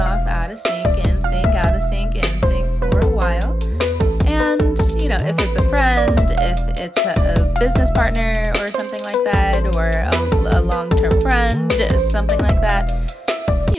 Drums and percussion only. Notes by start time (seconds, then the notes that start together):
0.65 snare
0.85 kick
1.05 kick
1.44 kick
1.64 kick
2.23 snare
2.43 kick
2.92 kick
3.02 kick, closed hi-hat
3.22 closed hi-hat
3.41 closed hi-hat
3.61 closed hi-hat
3.80 snare, closed hi-hat
4.00 kick, closed hi-hat
4.20 kick, closed hi-hat
4.40 closed hi-hat
4.60 kick, closed hi-hat
4.79 kick, closed hi-hat
4.89 closed hi-hat
4.99 closed hi-hat
5.19 closed hi-hat
5.38 snare, closed hi-hat
5.58 kick, closed hi-hat
5.78 closed hi-hat
5.98 closed hi-hat
6.08 kick
6.18 kick, closed hi-hat
6.37 closed hi-hat
6.57 closed hi-hat
6.77 closed hi-hat
6.96 snare, closed hi-hat
7.16 kick, closed hi-hat
7.36 kick, closed hi-hat
7.56 closed hi-hat
7.76 kick, closed hi-hat
7.95 kick, open hi-hat
8.15 closed hi-hat
8.35 closed hi-hat
8.45 closed hi-hat
8.55 snare, closed hi-hat
8.61 closed hi-hat
8.68 closed hi-hat
8.74 closed hi-hat
8.79 closed hi-hat
8.84 closed hi-hat
8.89 closed hi-hat
8.94 closed hi-hat
8.99 closed hi-hat
9.04 closed hi-hat
9.09 closed hi-hat
9.14 closed hi-hat
9.33 kick, closed hi-hat
9.53 closed hi-hat
9.73 closed hi-hat
9.93 closed hi-hat
10.12 snare, closed hi-hat
10.32 kick, closed hi-hat
10.52 kick, closed hi-hat
10.72 closed hi-hat
10.91 kick, closed hi-hat
11.11 kick, closed hi-hat
11.21 closed hi-hat
11.31 closed hi-hat
11.50 closed hi-hat
11.70 snare, closed hi-hat
11.90 kick, closed hi-hat
12.10 closed hi-hat
12.29 closed hi-hat
12.39 kick
12.49 kick, closed hi-hat
12.69 closed hi-hat
12.89 closed hi-hat
13.08 closed hi-hat
13.28 snare, closed hi-hat
13.48 kick, closed hi-hat
13.68 kick, closed hi-hat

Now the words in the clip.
off, out of sync, in sync, out of sync, in sync for a while. And, you know, if it's a friend, if it's a, a business partner or something like that, or a, a long term friend, something like that, you